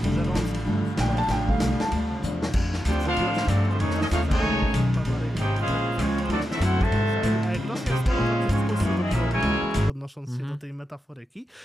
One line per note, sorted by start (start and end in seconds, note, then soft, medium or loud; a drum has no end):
0.03 0.33 F1 loud
0.03 2.52 D3 medium
0.03 0.52 D3 medium
0.03 0.26 F3 soft
0.03 2.52 G3 medium
0.03 0.53 G3 soft
0.03 2.52 A3 medium
0.03 0.53 A3 medium
0.03 0.26 A3 medium
0.03 2.52 F4 medium
0.03 ride medium
0.07 0.26 D4 medium
0.07 0.27 G4 medium
0.24 ride medium
0.34 0.65 A1 medium
0.34 0.56 F3 medium
0.34 0.56 A3 medium
0.34 0.56 D4 medium
0.34 0.57 G4 medium
0.34 snare medium
0.34 hi-hat pedal medium
0.34 ride medium
0.54 ride medium
0.66 0.85 G1 loud
0.66 0.84 D3 soft
0.66 0.88 F3 medium
0.66 0.85 G3 soft
0.66 0.88 A3 medium
0.66 0.85 A3 medium
0.66 0.88 D4 medium
0.66 0.89 G4 medium
0.87 muted upright bass stroke soft
0.97 1.27 A#1 loud
0.97 1.19 F3 medium
0.97 1.20 A3 medium
0.97 1.20 D4 medium
0.97 1.20 G4 medium
0.97 1.18 G5 medium
0.97 snare medium
0.97 hi-hat pedal medium
0.97 ride medium
1.17 1.29 A5 loud
1.17 ride medium
1.28 1.59 A1 loud
1.28 1.50 F3 soft
1.28 1.51 A3 medium
1.28 1.51 D4 medium
1.28 1.51 G4 soft
1.28 1.49 G5 medium
1.28 snare soft
1.28 ride medium
1.48 2.50 D3 medium
1.48 2.50 G3 soft
1.48 2.51 A3 medium
1.48 1.78 F5 medium
1.48 kick medium
1.60 1.79 C2 medium
1.60 1.81 F3 medium
1.60 1.81 A3 medium
1.60 1.82 D4 medium
1.60 1.82 G4 medium
1.60 snare medium
1.60 hi-hat pedal medium
1.60 ride medium
1.80 2.10 A5 medium
1.80 snare medium
1.80 ride medium
1.91 2.22 D2 loud
1.91 2.12 F3 soft
1.91 2.13 A3 medium
1.91 2.13 D4 medium
1.91 2.13 G4 medium
1.91 ride medium
2.23 2.53 E2 loud
2.23 2.44 F3 medium
2.23 2.44 A3 medium
2.23 2.44 D4 medium
2.23 2.45 G4 medium
2.23 hi-hat pedal medium
2.42 snare medium
2.53 2.85 F2 loud
2.53 3.80 D3 medium
2.53 2.76 F3 medium
2.53 3.79 G3 medium
2.53 2.76 A3 medium
2.53 4.88 A3 medium
2.53 2.76 D4 medium
2.53 3.79 F4 medium
2.53 2.77 G4 medium
2.53 kick medium
2.53 crash medium
2.73 snare soft
2.85 3.16 D2 loud
2.85 3.07 F3 medium
2.85 3.07 A3 medium
2.85 3.04 C4 medium
2.85 3.05 D4 medium
2.85 3.07 D4 medium
2.85 3.04 D4 medium
2.85 3.05 G4 medium
2.85 3.08 G4 medium
2.85 3.04 A4 medium
2.85 3.04 C5 medium
2.85 3.04 G5 medium
2.85 hi-hat pedal medium
2.85 ride medium
3.05 3.45 C4 medium
3.05 3.45 D4 medium
3.05 3.46 D4 medium
3.05 3.45 F4 medium
3.05 3.46 A4 medium
3.05 3.46 C5 medium
3.05 3.46 F5 loud
3.05 ride medium
3.16 3.47 A2 medium
3.16 3.39 F3 soft
3.16 3.39 A3 medium
3.16 3.39 D4 soft
3.16 ride medium
3.21 3.40 G4 medium
3.37 snare medium
3.47 3.78 G2 loud
3.47 3.66 D3 medium
3.47 3.70 F3 medium
3.47 3.67 A3 medium
3.47 3.70 A3 medium
3.47 3.68 C4 medium
3.47 3.68 D4 medium
3.47 3.70 D4 medium
3.47 3.68 G4 medium
3.47 3.70 G4 medium
3.47 3.68 A4 medium
3.47 3.68 D5 medium
3.47 hi-hat pedal medium
3.47 ride medium
3.68 3.80 D3 medium
3.68 3.79 A3 medium
3.68 3.80 C4 medium
3.68 3.81 D4 medium
3.68 3.81 G4 medium
3.68 3.80 C5 medium
3.79 4.10 F2 medium
3.79 4.01 F2 medium
3.79 4.88 C#3 medium
3.79 3.97 D#3 medium
3.79 4.02 D#3 soft
3.79 4.88 F3 medium
3.79 4.00 A3 medium
3.79 3.97 A3 medium
3.79 4.02 A3 medium
3.79 3.99 C#4 medium
3.79 4.88 D#4 medium
3.79 4.00 D#4 medium
3.79 4.00 G#4 medium
3.79 4.00 C#5 loud
3.79 ride medium
3.83 4.03 C#4 medium
3.90 snare soft
3.98 4.04 D#3 medium
3.98 4.04 A3 medium
3.98 4.07 C#4 medium
3.98 4.04 D#4 medium
3.98 4.07 G#4 medium
3.98 4.07 A4 medium
3.98 snare soft
4.02 4.07 D#5 loud
4.10 4.42 D#2 loud
4.10 4.32 F2 medium
4.10 4.33 D#3 medium
4.10 4.19 A3 medium
4.10 4.33 A3 medium
4.10 4.20 C#4 medium
4.10 4.33 C#4 medium
4.10 4.21 D#4 medium
4.10 4.20 F4 medium
4.10 4.21 A4 medium
4.10 4.21 C#5 medium
4.10 4.21 F5 loud
4.10 snare soft
4.10 hi-hat pedal medium
4.10 ride medium
4.31 4.90 C#3 medium
4.31 4.90 D#3 loud
4.31 4.90 A3 medium
4.31 4.90 D#4 loud
4.31 4.90 A4 loud
4.31 4.90 C#5 loud
4.31 4.90 G#5 loud
4.31 kick medium
4.31 crash medium
4.43 4.73 C#2 medium
4.43 4.64 F2 medium
4.43 4.64 D#3 medium
4.43 4.65 A3 soft
4.43 4.65 C#4 medium
4.62 kick medium
4.74 5.04 B1 loud
4.74 4.95 F2 medium
4.74 4.95 D#3 medium
4.74 4.95 A3 medium
4.74 4.96 C#4 medium
4.74 hi-hat pedal medium
4.74 ride medium
4.94 ride medium
5.05 5.34 A#1 loud
5.05 6.30 C#3 medium
5.05 6.30 G#3 medium
5.05 6.29 A#3 medium
5.05 5.27 A#3 medium
5.05 6.29 C#4 medium
5.05 5.27 C#4 medium
5.05 5.27 G#4 medium
5.05 5.27 C5 medium
5.05 ride medium
5.35 5.66 G#1 medium
5.35 5.57 A#3 medium
5.35 5.58 C#4 medium
5.35 5.58 G#4 medium
5.35 5.58 C5 medium
5.35 hi-hat pedal medium
5.35 ride medium
5.39 5.57 D#4 medium
5.39 5.57 G4 medium
5.39 5.56 G#4 medium
5.39 5.56 C5 medium
5.39 5.56 G5 medium
5.56 5.97 G#3 medium
5.56 5.97 C#4 medium
5.56 5.97 F4 medium
5.56 5.98 C5 medium
5.56 5.98 F5 loud
5.56 ride medium
5.60 5.98 C#4 medium
5.60 5.98 G#4 medium
5.66 5.97 A#1 medium
5.66 5.89 A#3 soft
5.66 5.89 C#4 medium
5.66 5.90 G#4 medium
5.66 5.90 C5 medium
5.66 ride medium
5.98 6.28 C#2 loud
5.98 6.19 F3 medium
5.98 6.19 G#3 medium
5.98 6.20 G#3 medium
5.98 6.19 A#3 medium
5.98 6.20 C4 medium
5.98 6.20 C#4 medium
5.98 6.19 C#4 medium
5.98 6.19 F4 medium
5.98 6.20 G#4 medium
5.98 6.20 C5 medium
5.98 6.20 C#5 loud
5.98 hi-hat pedal medium
5.98 ride medium
6.18 6.31 F3 medium
6.18 6.31 G#3 medium
6.18 6.32 G#3 medium
6.18 6.31 C4 medium
6.18 6.32 C#4 medium
6.18 ride medium
6.22 6.32 F4 medium
6.22 6.32 C5 medium
6.29 6.59 D2 medium
6.29 6.51 D3 soft
6.29 7.55 D3 medium
6.29 6.51 F#3 soft
6.29 7.55 F#3 medium
6.29 6.40 F#3 medium
6.29 6.40 A3 medium
6.29 6.51 C4 soft
6.29 6.40 C4 medium
6.29 6.40 D4 medium
6.29 7.55 E4 medium
6.29 6.52 E4 medium
6.29 6.40 F#4 medium
6.29 6.40 A4 medium
6.29 8.78 C5 medium
6.29 6.40 D5 loud
6.29 ride medium
6.40 snare soft
6.50 6.62 A3 medium
6.50 6.61 C4 medium
6.50 6.62 C4 medium
6.50 6.62 E4 medium
6.50 6.61 F#4 medium
6.50 6.61 A4 medium
6.50 6.61 E5 medium
6.50 snare soft
6.60 6.90 F#2 medium
6.60 6.82 D3 medium
6.60 6.83 F#3 medium
6.60 6.82 A3 medium
6.60 6.83 C4 medium
6.60 6.82 C4 medium
6.60 6.83 E4 medium
6.60 6.82 E4 medium
6.60 6.82 F#4 loud
6.60 6.82 A4 medium
6.60 6.81 C5 medium
6.60 6.82 F#5 loud
6.60 hi-hat pedal medium
6.60 ride medium
6.81 7.44 C3 medium
6.81 7.44 F#3 loud
6.81 7.44 F#4 loud
6.81 7.44 A4 loud
6.81 7.44 C5 loud
6.81 7.44 E5 loud
6.81 7.44 A5 loud
6.81 kick medium
6.81 ride soft
6.91 7.22 G#2 medium
6.91 7.13 D3 soft
6.91 7.14 F#3 soft
6.91 7.14 C4 medium
6.91 7.14 E4 medium
6.91 ride medium
7.23 7.54 A2 loud
7.23 7.44 D3 medium
7.23 7.45 F#3 medium
7.23 7.45 C4 medium
7.23 7.45 E4 medium
7.23 hi-hat pedal medium
7.23 ride medium
7.43 ride medium
7.54 7.76 C#3 medium
7.54 7.85 C#3 loud
7.54 8.80 C#3 medium
7.54 7.76 G#3 medium
7.54 9.90 G#3 medium
7.54 7.76 C4 medium
7.54 7.77 F4 medium
7.54 8.80 F4 medium
7.54 ride medium
7.74 snare soft
7.86 8.04 C3 loud
7.86 8.07 C#3 medium
7.86 8.07 G#3 medium
7.86 8.08 C4 medium
7.86 7.97 D#4 medium
7.86 8.08 F4 medium
7.86 7.97 G4 medium
7.86 7.97 G#4 medium
7.86 7.98 C5 medium
7.86 7.97 G5 medium
7.86 hi-hat pedal medium
7.86 ride medium
8.05 8.47 C#4 loud
8.05 8.47 F4 medium
8.05 8.47 G#4 medium
8.05 8.47 C5 medium
8.05 8.47 F5 loud
8.05 muted upright bass stroke soft
8.05 kick loud
8.05 crash medium
8.09 8.48 G#3 medium
8.09 8.48 C#4 medium
8.18 8.48 A#2 loud
8.18 8.39 C#3 soft
8.18 8.39 G#3 medium
8.18 8.40 C4 soft
8.18 8.40 F4 soft
8.49 8.79 G#2 loud
8.49 8.70 C#3 medium
8.49 8.68 F3 medium
8.49 8.67 G#3 medium
8.49 8.70 G#3 medium
8.49 8.68 G#3 medium
8.49 8.70 C4 medium
8.49 8.69 C4 medium
8.49 8.68 C#4 medium
8.49 8.71 F4 medium
8.49 8.69 F4 medium
8.49 8.68 C#5 loud
8.49 hi-hat pedal medium
8.49 ride medium
8.69 8.81 F3 medium
8.69 8.80 G#3 medium
8.69 8.81 G#3 medium
8.69 8.81 C4 medium
8.69 8.80 C#4 medium
8.69 8.81 F4 medium
8.69 8.81 C5 medium
8.69 ride medium
8.80 9.11 F#2 medium
8.80 8.96 E3 medium
8.80 9.90 E3 medium
8.80 9.02 F#3 soft
8.80 9.90 A#3 medium
8.80 8.96 A#3 medium
8.80 9.02 A#3 medium
8.80 8.96 A#3 medium
8.80 8.96 C#4 medium
8.80 8.96 E4 medium
8.80 9.02 E4 medium
8.80 9.90 F#4 medium
8.80 8.96 G#4 medium
8.80 9.02 G#4 medium
8.80 8.96 C#5 loud
8.80 ride medium
8.97 9.12 D#4 medium
8.97 9.01 D5 medium
9.01 9.12 C4 medium
9.01 9.12 E4 medium
9.01 9.12 G#4 medium
9.01 9.12 D#5 medium
9.11 9.42 A#1 loud
9.11 9.33 F#3 medium
9.11 9.31 A#3 medium
9.11 9.33 A#3 medium
9.11 9.31 C#4 medium
9.11 9.32 C#4 medium
9.11 9.32 E4 medium
9.11 9.33 E4 medium
9.11 9.32 G#4 medium
9.11 9.33 G#4 medium
9.11 9.31 A#4 medium
9.11 9.32 E5 loud
9.11 hi-hat pedal medium
9.11 ride medium
9.31 9.90 C#3 medium
9.31 9.90 E3 loud
9.31 9.90 G#3 loud
9.31 9.90 E4 loud
9.31 9.90 A#4 loud
9.31 9.90 C#5 loud
9.31 9.90 G#5 loud
9.31 ride medium
9.42 9.61 C#2 medium
9.42 9.64 F#3 soft
9.42 9.64 A#3 medium
9.42 9.65 E4 medium
9.42 9.65 G#4 medium
9.42 ride medium
9.62 muted upright bass stroke soft
9.74 9.90 G#1 loud
9.74 9.90 F#3 medium
9.74 9.90 A#3 medium
9.74 9.90 E4 medium
9.74 9.90 G#4 medium
9.74 hi-hat pedal medium
9.74 ride medium